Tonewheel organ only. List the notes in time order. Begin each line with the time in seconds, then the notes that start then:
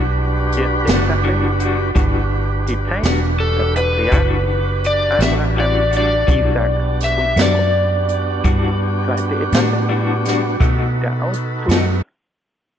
Already playing: D4 F#4 G4 B4
1.95 D4 F#4 G4 B4
6.27 B3 D4 F#4 G4
10.60 D#4 F#4 A4 B4